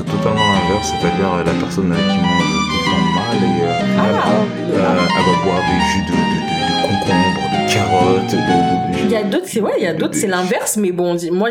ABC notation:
X:1
M:4/4
L:1/16
Q:"Swing" 1/4=129
K:Gphr
V:1 name="Violin"
z2 =b2 g6 z6 | (3d2 g2 =b2 d'2 c'2 b2 a2 g2 f2 | e6 z4 c' b =b d f a | g b z2 b2 g2 (3a2 g2 a2 b2 g2 |
f2 _g2 =g2 a2 ^f2 z6 |]
V:2 name="Steel-string acoustic guitar"
[^C,=E,=A,^CG]2 z2 [C,E,A,CG]2 [A,CG]2 [D,F,=CD_A]2 z2 [D,F,CDA]2 z2 | [D,G,=B,DG]2 z2 [D,G,B,DG]2 [B,DG]2 [D,G,B,DG]2 z2 [D,G,B,DG]2 z2 | [C,G,B,EG]2 z2 [C,G,B,EG]2 [B,EG]2 [D,F,=B,DG]2 z2 [D,F,B,DG]2 z2 | [E,G,B,DG]2 z2 [E,G,B,DG]2 [B,DG]2 [F,CEA]2 z2 [F,CEA]2 z2 |
[E,_G,CEA]2 z2 [E,G,CEA]2 [CEA]2 [D,=A,C^F=A]2 z2 [D,A,CFA]2 z2 |]
V:3 name="Steel-string acoustic guitar"
[^C,G,^C=E=A^c]2 z2 [C,G,CEAc]2 z2 [D,F,=CD_A]2 z2 [D,F,CDA]2 z2 | [D,G,=B,DG]2 z2 [D,G,B,DG]2 z2 [D,G,B,DG]2 z2 [D,G,B,DG]2 z2 | [C,G,B,EG]2 z2 [C,G,B,EG]2 z2 [D,F,=B,DG]2 z2 [D,F,B,DG]2 z2 | [E,G,B,DG]2 z2 [E,G,B,DG]2 z2 [F,CEA]2 z2 [F,CEA]2 z2 |
[E,_G,CEA]2 z2 [E,G,CEA]2 z2 [D,=A,C^F=A]2 z2 [D,A,CFA]2 z2 |]
V:4 name="Upright bass" clef=bass
=E,,4 _E,,4 D,,4 F,,4 | G,,4 E,,4 D,,4 =B,,,4 | C,,4 B,,,4 G,,,4 =B,,,4 | E,,4 D,,4 F,,4 G,,2 z2 |
A,,4 B,,4 =A,,4 ^F,,4 |]